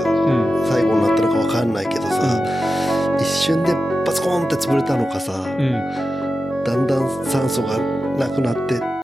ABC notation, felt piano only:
X:1
M:7/8
L:1/8
Q:1/4=116
K:F#m
V:1 name="Felt piano"
E F2 E E C2 | E F2 E E C2 | E F2 E E C2 | C2 C C2 F E |
C2 C C2 F E |]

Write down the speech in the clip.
うん。最後になったのかわかんないけどさ、うん。一瞬でバツコーンって潰れたのかさ、うん。だんだん酸素がなくなって、